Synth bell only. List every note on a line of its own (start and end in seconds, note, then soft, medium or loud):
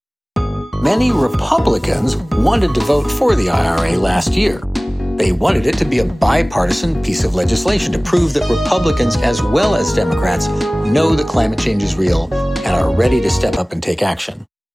0.36 0.55 D#6 loud
0.73 0.82 C#6 medium
0.85 1.03 B5 medium
1.09 1.18 D#6 medium
1.34 1.52 D#6 medium
1.58 1.67 B5 medium
2.31 2.50 D#6 medium
2.68 2.77 C#6 medium
2.80 2.98 B5 medium
3.05 3.14 D#6 medium
3.29 3.47 D#6 medium
3.53 3.62 B5 medium